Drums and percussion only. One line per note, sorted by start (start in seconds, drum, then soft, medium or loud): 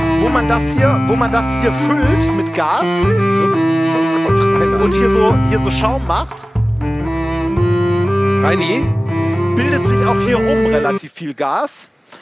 0.02 darbuka tek medium
0.27 darbuka tek medium
0.77 darbuka dum medium
1.03 darbuka ka soft
1.28 darbuka tek medium
2.04 darbuka dum medium
2.29 darbuka tek medium
2.53 darbuka tek medium
2.79 darbuka ka soft
3.04 darbuka dum medium
3.29 darbuka ka soft
3.54 darbuka tek medium
4.04 darbuka ka soft
4.29 darbuka dum medium
4.54 darbuka tek medium
4.80 darbuka tek medium
5.05 darbuka ka soft
5.30 darbuka dum medium
5.56 darbuka ka soft
5.81 darbuka tek medium
5.94 darbuka ka soft
6.06 darbuka tek medium
6.18 darbuka ka medium
6.31 darbuka tek medium
6.43 darbuka ka medium
6.55 darbuka dum medium
6.81 darbuka tek medium
7.06 darbuka tek medium
7.57 darbuka dum medium
7.82 darbuka ka soft
8.07 darbuka tek medium
8.20 darbuka ka soft
8.83 darbuka dum medium
9.08 darbuka tek medium
9.33 darbuka tek medium
9.85 darbuka dum medium
10.35 darbuka tek medium
10.48 darbuka ka soft
10.85 darbuka ka soft